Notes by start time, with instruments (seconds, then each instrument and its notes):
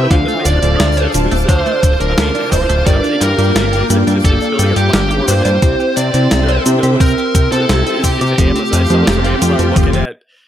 0.11 analog synth bass D2, clean electric guitar D3, fm electric piano D4 F4 A4 C5, string machine C5 F5 A5 D6, lead electric guitar F5, kick, closed hi-hat, cabasa
0.28 clean electric guitar A3, cabasa
0.45 analog synth bass D1, clean electric guitar D3, lead electric guitar D5, closed hi-hat, cabasa
0.62 analog synth bass D1, clean electric guitar D3, fm electric piano D4 F4 A4 C5, closed hi-hat, cabasa
0.80 analog synth bass D2, clean electric guitar D3, snare, closed hi-hat, cabasa
0.97 clean electric guitar D4, closed hi-hat, cabasa
1.14 analog synth bass D1, clean electric guitar D3, fm electric piano D4 F4 C5 A5, closed hi-hat, cabasa
1.31 analog synth bass D1, clean electric guitar A3, closed hi-hat, cabasa
1.49 analog synth bass D2, clean electric guitar D3, lead electric guitar C5, kick, closed hi-hat, cabasa
1.66 clean electric guitar A3, cabasa
1.83 analog synth bass D1, clean electric guitar D3, kick, closed hi-hat, cabasa
2.00 analog synth bass D1, clean electric guitar D3, lead electric guitar A#4, closed hi-hat, cabasa
2.18 analog synth bass D2, clean electric guitar D3, snare, closed hi-hat, cabasa
2.35 clean electric guitar D4, closed hi-hat, cabasa
2.52 analog synth bass D1, clean electric guitar D3, lead electric guitar C5, kick, open hi-hat, cabasa
2.69 analog synth bass D1, clean electric guitar A3, closed hi-hat, cabasa
2.86 analog synth bass G1, clean electric guitar G3, string machine A#3 G5, fm electric piano D4 F4 G4 A#4, lead electric guitar D5, kick, closed hi-hat, cabasa
3.04 clean electric guitar D4, cabasa
3.20 analog synth bass G2, clean electric guitar G3, lead electric guitar A#4, closed hi-hat, cabasa
3.38 analog synth bass G2, clean electric guitar G3, fm electric piano D4 F4 G4 A#4, closed hi-hat, cabasa
3.55 analog synth bass G1, clean electric guitar G3, snare, closed hi-hat, cabasa
3.73 clean electric guitar G4, closed hi-hat, cabasa
3.90 analog synth bass G2, clean electric guitar G3, fm electric piano A#3 D4 F4 G4, closed hi-hat, cabasa
4.07 analog synth bass G2, clean electric guitar D4, closed hi-hat, cabasa
4.24 analog synth bass G1, clean electric guitar G3, lead electric guitar A4, kick, closed hi-hat, cabasa
4.42 clean electric guitar D4, cabasa
4.59 analog synth bass G2, clean electric guitar G3, closed hi-hat, cabasa
4.76 analog synth bass G2, clean electric guitar G3, lead electric guitar G4, closed hi-hat, cabasa
4.93 analog synth bass G1, clean electric guitar G3, snare, closed hi-hat, cabasa
5.11 clean electric guitar G4, closed hi-hat, cabasa
5.28 analog synth bass G2, clean electric guitar G3, lead electric guitar C5, open hi-hat, cabasa
5.45 analog synth bass G2, clean electric guitar D4, closed hi-hat, cabasa
5.62 analog synth bass C2, fm electric piano C4 E4 G4 C5, clean electric guitar C4, string machine C5 E5 E6, kick, closed hi-hat, cabasa
5.80 clean electric guitar G4, cabasa
5.97 analog synth bass C3, clean electric guitar C4, lead electric guitar D5, closed hi-hat, cabasa
6.14 analog synth bass C3, clean electric guitar C4, fm electric piano C4 E4 G4 C5, closed hi-hat, cabasa
6.31 analog synth bass C2, clean electric guitar C4, snare, closed hi-hat, cabasa
6.49 clean electric guitar C5, closed hi-hat, cabasa
6.66 analog synth bass C3, fm electric piano C4 E4 G4 C5, clean electric guitar C4, closed hi-hat, cabasa
6.83 analog synth bass C3, clean electric guitar G4, closed hi-hat, cabasa
7.00 analog synth bass C2, clean electric guitar C4, lead electric guitar A#4, kick, closed hi-hat, cabasa
7.18 clean electric guitar G4, cabasa
7.35 analog synth bass C3, clean electric guitar C4, kick, closed hi-hat, cabasa
7.52 analog synth bass C3, clean electric guitar C4, lead electric guitar A4, closed hi-hat, cabasa
7.69 analog synth bass C2, clean electric guitar C4, snare, closed hi-hat, cabasa
7.87 clean electric guitar C5, closed hi-hat, cabasa
8.04 analog synth bass C3, clean electric guitar C4, lead electric guitar G4, kick, open hi-hat, cabasa
8.21 analog synth bass C3, clean electric guitar G4, closed hi-hat, cabasa
8.38 analog synth bass F1, clean electric guitar F3, fm electric piano A3 C4 F4 G4, string machine A4 F5 C6, kick, closed hi-hat, cabasa
8.55 clean electric guitar C4, closed hi-hat, cabasa
8.73 analog synth bass F2, clean electric guitar F3, closed hi-hat, cabasa
8.90 analog synth bass F2, clean electric guitar F3, fm electric piano A3 C4 F4 G4, closed hi-hat, cabasa
9.07 analog synth bass F1, clean electric guitar F3, snare, closed hi-hat, cabasa
9.25 clean electric guitar F4, closed hi-hat, cabasa
9.42 analog synth bass F2, clean electric guitar F3, fm electric piano A3 C4 F4 G4, closed hi-hat, cabasa
9.59 analog synth bass F2, clean electric guitar C4, closed hi-hat, cabasa
9.76 analog synth bass F1, clean electric guitar F3, kick, closed hi-hat, high tom, cabasa
9.93 clean electric guitar C4, closed hi-hat, high tom, cabasa